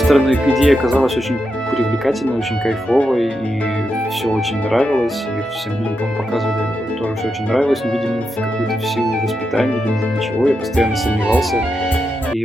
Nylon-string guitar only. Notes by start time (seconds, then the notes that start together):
Already playing: A3 C4 E4
0.05 C3
0.35 A3 C4 E4
0.64 E2
0.93 A3 C4 E4
1.23 A2
1.52 A3 C4 E4
1.82 E2
2.11 A3 C4 E4
2.41 F#2
2.71 A#3 C#4 F#4
3.02 C#3
3.30 A#3 C#4 F#4
3.61 A2
3.90 A3 C4 E4
4.20 E2
4.50 A3 C4 E4
4.80 E2
5.10 G#3 B3 E4
5.39 B2
5.69 G#3 B3 E4
5.98 A2
6.27 A3 C4 E4
6.58 E2
6.87 A3 C4 E4
7.17 F#2
7.46 A#3 C#4 F#4
7.76 C#3
8.06 A#3 C#4 F#4
8.36 A2
8.66 A3 C4 E4
8.96 E2
9.26 A3 C4 E4
9.55 A2
9.85 A3 C4 E4
10.16 E2
10.45 A3 C4 E4
10.75 F#2
11.34 A#3 C#4 F#4
11.93 C#3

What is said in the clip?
стороны, идея казалась очень привлекательной, очень кайфовой, и все очень нравилось, и всем людям, кому показывали, тоже все очень нравилось, но, видимо, в какую-то силу воспитания или не знаю чего, я постоянно сомневался, и